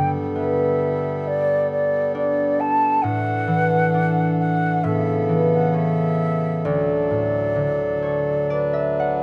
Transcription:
Already playing: harp G2 D3, harmonium G3 B3 A4
0.35 harp B3, flute E5
1.27 flute D5
1.71 flute D5
2.15 harp D4, flute D5
2.60 flute A5
3.02 harp A2, harmonium E3 D4, flute F#5
3.48 harp E3
3.94 harp D4
4.38 flute F#5
4.83 harp A2, harmonium C#3 B3 A4, flute E5
5.29 harp E3
5.53 flute F#5
5.74 harp C#4, flute E5
6.65 harp D2, harmonium F#3 D4, flute D5
7.11 harp A2
7.56 harp D3
8.03 harp C#5
8.50 harmonium B4, harp D5
8.73 harp E5
9.00 harp F#5

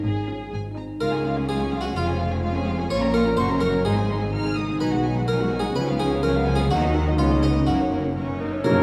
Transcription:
Already playing: harp C#4
0.03 double bass section G#1, cello section G#2, harp G#2, violin section G#4
0.28 viola section C#4 F4, harp F4 G#4, violin section G#5
0.52 double bass section G#1, cello section G#2, harp G#2, violin section G#5
0.76 viola section C4 D#4, harp D#4 G#4, violin section A#5
1.00 double bass section C#2, cello section C#2, harp C#3, viola section G#3, violin section F4 F5, harpsichord A#4
1.12 viola section C#4, violin section G#4 G#5
1.17 harp F4
1.24 viola section G#3, violin section F4 F5
1.33 harp G#3, viola section C#4, violin section G#4 G#5
1.48 harp F#3, viola section G#3, violin section F4 F5, harpsichord G#4
1.60 viola section C#4, violin section G#4 G#5
1.72 viola section G#3, violin section F4 F5
1.80 viola section C#4, harp F4, harpsichord F#4, violin section G#4 G#5
1.95 double bass section F1, cello section F2, harp F3, viola section G#3, violin section F4 F5, harpsichord F4
2.07 viola section C#4, violin section G#4 G#5
2.12 harp G#4
2.19 viola section G#3, violin section F4 F5
2.28 harp C#4, viola section C#4, violin section G#4
2.32 violin section G#5
2.42 viola section G#3, harp C4, violin section F4 F5
2.54 viola section C#4, violin section G#4 G#5
2.59 harp C#4
2.66 viola section G#3, violin section F4 F5
2.75 viola section C#4, harp G#4, violin section G#4 G#5
2.90 double bass section A#1, harp A#2, cello section A#2, viola section A#3, violin section F4 C#6, harpsichord C#5
3.01 viola section C#4, violin section A#4 A#5
3.06 harp C#4
3.13 viola section A#3, violin section F4 C#6, harpsichord A#4
3.22 viola section C#4, harp F4 A#4, violin section A#5
3.27 violin section A#4
3.37 double bass section F#1, harp F#2, cello section F#2, viola section A#3, violin section F#4 C#6, harpsichord C5
3.49 viola section C#4, violin section A#4 A#5
3.54 harp C#4
3.60 viola section A#3, violin section F#4 C#6, harpsichord A#4
3.69 viola section C#4, harp F#4 C#5, violin section A#4 A#5
3.85 double bass section G#1, cello section G#2, harp G#2, viola section G#3, violin section D#4 C6, harpsichord G#4
3.97 viola section C4, violin section G#4 G#5
4.01 harp D#4
4.08 viola section G#3, violin section D#4 C6
4.17 harp D#3, viola section C4, violin section G#4 G#5
4.32 harp C#3, viola section G#3, violin section D#4 F6
4.45 viola section C4, violin section G#4
4.49 harp D#3
4.56 viola section G#3, violin section D#4 D#6
4.65 harp D#4, violin section G#4
4.69 viola section C4
4.81 double bass section B1, cello section B2, harp B2, viola section F#3, violin section D#4 G#5, harpsichord B4
4.93 viola section G#3, violin section F#4 F#5
4.97 harp D#4
5.05 viola section F#3, violin section D#4 G#5
5.13 harp F#3, viola section G#3, violin section F#5
5.18 violin section F#4
5.28 harp F3, viola section F#3, violin section D#4 G#5, harpsichord A#4
5.40 viola section G#3, violin section F#4 F#5
5.45 harp F#3
5.52 viola section F#3, violin section D#4 G#5
5.60 harp D#4, harpsichord G#4
5.64 viola section G#3, violin section F#4 F#5
5.76 double bass section C#2, cello section C#3, harp C#3, viola section F3, violin section C#4 G#5, harpsichord B4
5.88 viola section G#3, violin section B3 F5
5.92 harp F4
6.00 viola section F3, violin section C#4 G#5, harpsichord G#4
6.08 harp G#3, violin section F5
6.12 viola section G#3, violin section B3
6.23 viola section F3, harp F#3, violin section C#4 G#5, harpsichord A#4
6.35 viola section G#3, violin section B3 F5
6.39 harp G#3
6.47 viola section F3, violin section C#4 G#5
6.55 violin section B3 F5, harp F4, harpsichord G#4
6.59 viola section G#3
6.71 double bass section D#2, harp D#3, viola section D#3, cello section D#3, violin section A#3 F#5, harpsichord F#4
6.83 viola section F#3, violin section D#4 D#5, harp D#4
6.94 viola section D#3, violin section A#3 F#5
7.02 harp D#4 F#4
7.06 viola section F#3, violin section D#4 D#5
7.18 double bass section C#2, harp C#3, cello section C#3, viola section G#3, violin section B3 C#5, harpsichord F4
7.30 viola section A#3, violin section C#4 D#5
7.35 harp B3
7.43 viola section G#3, violin section B3 C#5, harpsichord D#4
7.50 harp D#4 A#4
7.55 viola section A#3, violin section C#4 D#5
7.67 double bass section F#1, harp F#2, cello section F#2, violin section A#3 A#4, viola section C#4, harpsichord F#4
7.79 viola section A#3, violin section C#4 C#5
7.83 harp C#4
7.91 violin section A#3 A#4, viola section C#4
7.99 harp C#3, violin section C#4
8.05 viola section A#3, violin section C#5
8.15 harp B2, violin section A#3 A#4, viola section C#4
8.27 violin section C#4 C#5
8.32 harp C#3
8.40 violin section A#3 A#4, viola section D#4
8.46 harp F#2 C#4
8.51 harp A#3, violin section C#4 C#5
8.55 harp C#4
8.60 harp C#5
8.64 double bass section F#2, viola section C#3, cello section A#3, oboe A#4, flute section A#4, harpsichord A#4, clarinet C#5, tam-tam

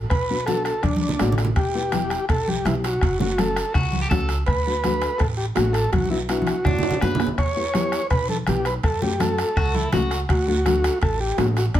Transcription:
0.10 upright bass B1, transistor combo organ B4, bombo low, bombo rim, high timbale, long guiro
0.30 nylon-string guitar B3 D4 F#4
0.46 nylon-string guitar B3 D4 F#4, transistor combo organ A4, bombo rim, high conga, high timbale, short guiro
0.64 transistor combo organ A4, bombo rim, high timbale, short guiro
0.83 upright bass D2, transistor combo organ D4, bombo low, bombo rim, high conga, high timbale, long guiro
0.96 high conga
1.09 low conga
1.19 upright bass A1, nylon-string guitar A3 D4 F#4, bombo rim, high timbale, low timbale, short guiro
1.32 low conga
1.38 bombo rim, high timbale, short guiro
1.45 low conga
1.56 upright bass E1, transistor combo organ G4, bombo low, bombo rim, high timbale, long guiro
1.75 nylon-string guitar B3 E4 G4
1.92 nylon-string guitar B3 E4 G4, bombo rim, high conga, high timbale, short guiro
2.10 bombo rim, high timbale, short guiro
2.29 upright bass B1, transistor combo organ A4, bombo low, bombo rim, high timbale, long guiro
2.48 transistor combo organ G4, high conga
2.65 upright bass B1, nylon-string guitar B3 E4 G4, transistor combo organ E4, bombo rim, high conga, high timbale, short guiro
2.84 transistor combo organ F#4, bombo rim, high timbale, short guiro
3.01 upright bass F#1, bombo low, bombo rim, high timbale, long guiro
3.19 nylon-string guitar A3 C#4 F#4, transistor combo organ F#4, low conga
3.38 nylon-string guitar A3 C#4 F#4, transistor combo organ A4, bombo rim, high conga, high timbale, short guiro
3.56 bombo rim, high timbale, short guiro
3.74 upright bass C#2, clean electric guitar F#4, bombo low, bombo rim, high timbale, long guiro
3.92 high conga
4.02 clean electric guitar G4
4.10 upright bass C#2, nylon-string guitar A3 C#4 F#4, clean electric guitar A4, bombo low, bombo rim, high conga, low conga, high timbale, short guiro
4.29 bombo rim, high timbale, short guiro
4.46 upright bass D2, transistor combo organ B4, bombo low, bombo rim, high timbale, long guiro
4.66 nylon-string guitar A3 D4 F#4
4.84 nylon-string guitar A3 D4 F#4, bombo rim, high conga, high timbale, short guiro
5.02 bombo rim, high timbale, short guiro
5.18 upright bass A1, transistor combo organ A4, bombo low, bombo rim, high timbale, long guiro
5.37 transistor combo organ G4
5.55 upright bass A1, nylon-string guitar A3 D4 F#4, transistor combo organ F#4, bombo rim, high conga, high timbale, low timbale, short guiro
5.73 transistor combo organ A4, bombo rim, high timbale, short guiro
5.92 upright bass B1, transistor combo organ F#4, bombo low, bombo rim, high conga, high timbale, long guiro
6.05 high conga
6.11 nylon-string guitar B3 D4 F#4, transistor combo organ E4
6.29 nylon-string guitar B3 D4 E4, transistor combo organ F#4, bombo rim, high timbale, short guiro
6.42 high conga
6.47 bombo rim, high timbale, short guiro
6.65 upright bass F#2, clean electric guitar D4, bombo low, bombo rim, low conga, high timbale, long guiro
6.79 low conga
6.83 high timbale
6.91 low conga
7.01 upright bass F#2, nylon-string guitar B3 D4 F#4, clean electric guitar B4, bombo rim, low conga, low timbale, short guiro
7.15 low conga
7.20 bombo rim, low timbale, short guiro
7.27 low conga
7.38 upright bass E2, transistor combo organ C#5, bombo low, bombo rim, high timbale, long guiro
7.56 nylon-string guitar B3 E4 G4
7.74 nylon-string guitar B3 E4 G4, bombo rim, high conga, high timbale, short guiro
7.92 bombo rim, high timbale, short guiro
8.10 upright bass B1, transistor combo organ B4, bombo low, bombo rim, high timbale, long guiro
8.29 transistor combo organ A4, high conga
8.47 upright bass B1, nylon-string guitar B3 E4 G4, transistor combo organ G4, bombo rim, high conga, high timbale, short guiro
8.65 transistor combo organ B4, bombo rim, high timbale, short guiro
8.83 upright bass F#2, transistor combo organ A4, bombo low, bombo rim, high timbale, long guiro
9.02 nylon-string guitar A3 C#4 F#4, transistor combo organ G4, low conga
9.19 nylon-string guitar A3 C#4 F#4, transistor combo organ A4, bombo rim, high conga, high timbale, short guiro
9.38 bombo rim, high timbale, short guiro
9.56 upright bass C#2, clean electric guitar F#4, bombo low, bombo rim, high timbale, long guiro
9.74 clean electric guitar E4, high conga
9.92 upright bass C#2, nylon-string guitar A3 C#4 F#4, clean electric guitar F#4, bombo rim, high conga, low conga, high timbale, short guiro
10.11 bombo rim, high timbale, short guiro
10.29 upright bass D2, transistor combo organ F#4, bombo low, bombo rim, high timbale, long guiro
10.47 nylon-string guitar A3 D4 F#4
10.65 nylon-string guitar A3 D4 F#4, bombo rim, high conga, high timbale, short guiro
10.84 bombo rim, high timbale, short guiro
11.01 upright bass A1, transistor combo organ A4, bombo low, bombo rim, high timbale, long guiro
11.20 transistor combo organ G4
11.38 upright bass A1, nylon-string guitar A3 D4 F#4, transistor combo organ F#4, bombo rim, high conga, high timbale, low timbale, short guiro
11.57 transistor combo organ F#4, bombo rim, high timbale, short guiro
11.74 upright bass B1, transistor combo organ D4, bombo low, bombo rim, high timbale, long guiro

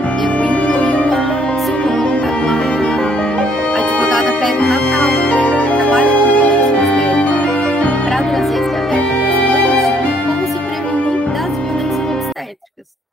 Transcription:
0.01 grand piano C2, cello D4, violin F4 D5
0.21 grand piano G2
0.39 grand piano D#4
0.57 grand piano G4
0.74 grand piano C5
0.93 grand piano D#5
1.12 cello C4, violin D#4 C5, grand piano G5
1.30 grand piano D#5
1.48 grand piano C5
1.67 cello D4, grand piano G4, violin D5
1.84 cello A#3, grand piano D#4, violin A#4
2.04 cello C4, grand piano C4, violin C5
2.23 grand piano D#2, cello A#3, violin G4 A#4
2.41 grand piano D#3
2.59 cello C4, grand piano D#4, violin C5
2.79 cello A#3, grand piano G4, violin A#4
2.98 cello G#3, violin G#4, grand piano C5
3.19 grand piano D#5
3.38 cello D#4, violin C5 D#5, grand piano G5
3.58 grand piano D#5
3.79 violin G#4, grand piano C5
4.00 grand piano G4
4.20 grand piano D#4, violin G4
4.42 grand piano C4
4.59 grand piano F2, cello C5, violin C6
4.80 grand piano C3
4.98 grand piano D4
5.17 grand piano F4
5.31 cello A#4, grand piano C5, violin A#5
5.52 grand piano D5
5.66 violin F4 G#5, cello G#4
5.70 grand piano F5
5.87 grand piano D5
6.04 violin G#4, grand piano C5
6.23 grand piano F4
6.40 grand piano D4, violin F4
6.59 grand piano C4
6.74 grand piano G2, violin D4 G5, cello G4
6.96 grand piano D3
7.13 grand piano D4
7.27 cello D#4, grand piano F4, violin D#5
7.44 cello F4, grand piano B4, violin F5
7.66 grand piano D5
7.81 grand piano C2, violin D#4 D#5, cello D#4
8.02 grand piano G2
8.18 grand piano D#4, violin F4
8.37 grand piano G4
8.55 violin G4, grand piano C5
8.73 grand piano D#5
8.90 grand piano F2, cello G4, violin A#4 G5
9.10 grand piano C3
9.29 grand piano F4, violin G#4
9.48 grand piano G#4
9.65 violin F4, grand piano C5
9.84 grand piano F5
10.03 grand piano G2, violin D4 F5, cello F4
10.23 grand piano D3
10.44 grand piano D4
10.63 grand piano G#4
10.83 cello D4, grand piano B4, violin D5
11.05 grand piano D5
11.26 grand piano C2, cello C4, violin D#4 C5
11.47 grand piano G2
11.70 grand piano D#4
11.89 grand piano G4
12.12 grand piano C5

